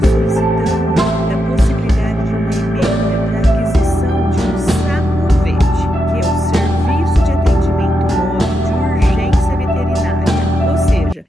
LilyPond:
<<
  \new Staff \with { instrumentName = "Upright piano" } { \time 12/8 \key e \minor \tempo 4. = 65 r8 <c'' gis'' a''>8 <c'' a''>8 <e'' c'''>2 r4 <cis'' d''>4 e''8 | g''8 g''8 r2 <gis'' a''>8 e''8 a''8 g''8 <gis'' a''>8 e''8 | a''8 g''8 <gis'' a''>8 e''8 a''8 g''8 <gis'' a''>8 e''8 a''8 g''8 e''4 | }
  \new Staff \with { instrumentName = "Tine electric piano" } { \time 12/8 \key e \minor <g' a' c''>1. | <e' g' d''>1. | <e' g' d''>1. | }
  \new Staff \with { instrumentName = "Tonewheel organ" } { \time 12/8 \key e \minor <a c' g'>1. | <g d'>1. | <g d'>1. | }
  \new Staff \with { instrumentName = "Grand piano" } { \clef bass \time 12/8 \key e \minor a,,4 e,8 a,,4 a,,8 a,,4. a,,4. | e,,4 b,,8 e,,4 e,,8 e,,4. e,,4. | e,,4 b,,8 e,,4 e,,8 e,,4. e,,4. | }
  \new DrumStaff \with { instrumentName = "Drums" } \drummode { \time 12/8 <hh bd>4 hh8 <hh sn>4 <hh bd sn>8 <hh bd>4 hh8 <hh sn>4 <hh bd>8 | <hh bd>4 <hh sn>8 <hh sn>4 <hh bd>8 <hh bd>4 hh8 <hh sn>4 <hh bd>8 | <hh bd>4 hh8 <hh sn>4 <hh bd sn>8 <hh bd>4 hh8 <hh sn>4 <hh bd>8 | }
>>